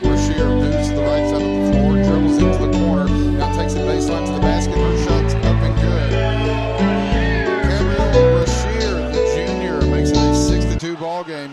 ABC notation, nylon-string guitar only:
X:1
M:4/4
L:1/16
Q:"Swing 16ths" 1/4=89
K:D
V:1 name="Nylon-string guitar"
D8 z4 E2 F F | A4 A4 B2 A4 G2 | E4 G6 z2 F2 F A | B2 A4 B4 z2 A4 |]